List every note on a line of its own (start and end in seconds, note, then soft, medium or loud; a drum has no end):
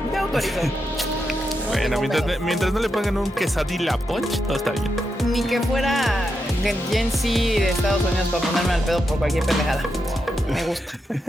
0.00 1.72 D#1 medium
0.00 1.70 C#3 medium
0.00 1.70 F#3 medium
0.00 1.71 A#3 medium
0.00 1.71 D#4 medium
0.00 riser medium
0.67 1.66 D#4 loud
1.74 5.16 C3 medium
1.74 5.16 F3 medium
1.74 5.16 G#3 medium
1.74 2.31 G#3 medium
1.74 8.18 F4 medium
1.74 2.31 G#4 loud
1.74 kick loud
1.74 closed hi-hat medium
1.74 riser medium
1.96 closed hi-hat medium
2.18 kick loud
2.18 closed hi-hat medium
2.39 2.66 G#3 medium
2.39 2.66 G#4 medium
2.51 cross-stick medium
2.51 closed hi-hat medium
2.54 closed hi-hat medium
2.57 kick medium
2.57 closed hi-hat medium
2.61 closed hi-hat medium
2.82 closed hi-hat medium
2.94 cross-stick medium
3.04 kick loud
3.04 closed hi-hat medium
3.25 closed hi-hat medium
3.37 cross-stick medium
3.47 kick loud
3.47 closed hi-hat medium
3.69 closed hi-hat medium
3.90 kick loud
3.90 closed hi-hat medium
4.12 5.12 G#3 medium
4.12 5.12 G#4 loud
4.23 cross-stick medium
4.23 closed hi-hat medium
4.26 closed hi-hat medium
4.30 closed hi-hat medium
4.33 kick loud
4.33 closed hi-hat medium
4.55 cross-stick soft
4.55 closed hi-hat medium
4.66 cross-stick medium
4.76 kick loud
4.76 closed hi-hat medium
4.98 cross-stick medium
4.98 closed hi-hat medium
5.20 8.19 C#3 medium
5.20 8.19 A#3 medium
5.20 5.76 A#3 medium
5.20 8.19 C4 medium
5.20 5.76 A#4 loud
5.20 kick loud
5.20 closed hi-hat medium
5.41 closed hi-hat medium
5.63 kick loud
5.63 closed hi-hat medium
5.84 6.11 A#3 medium
5.84 6.11 A#4 medium
5.96 closed hi-hat medium
5.99 closed hi-hat medium
6.03 closed hi-hat medium
6.06 kick loud
6.06 closed hi-hat medium
6.28 closed hi-hat medium
6.49 kick loud
6.49 closed hi-hat medium
6.71 closed hi-hat medium
6.92 kick loud
6.92 closed hi-hat medium
7.14 kick loud
7.14 closed hi-hat medium
7.36 kick loud
7.36 closed hi-hat medium
7.57 8.57 F3 medium
7.57 8.57 F4 loud
7.57 kick loud
7.69 closed hi-hat soft
7.71 closed hi-hat medium
7.75 kick loud
7.75 closed hi-hat medium
7.79 closed hi-hat medium
7.90 kick medium
8.00 kick loud
8.00 closed hi-hat medium
8.12 kick medium
8.43 snare medium
8.55 snare medium
8.65 8.85 F1 loud
8.65 10.70 F3 medium
8.65 10.70 C4 medium
8.65 10.70 F4 medium
8.65 kick loud
8.65 closed hi-hat medium
8.65 crash loud
8.65 impact medium
8.87 closed hi-hat medium
8.98 kick loud
9.08 9.93 C2 medium
9.08 closed hi-hat medium
9.30 open hi-hat loud
9.41 cross-stick medium
9.41 closed hi-hat medium
9.44 closed hi-hat medium
9.48 snare loud
9.48 closed hi-hat medium
9.51 closed hi-hat medium
9.73 closed hi-hat medium
9.84 cross-stick medium
9.95 10.58 F#1 loud
9.95 closed hi-hat medium
10.16 kick medium
10.16 closed hi-hat medium
10.28 cross-stick medium
10.38 kick loud
10.38 closed hi-hat medium
10.59 closed hi-hat medium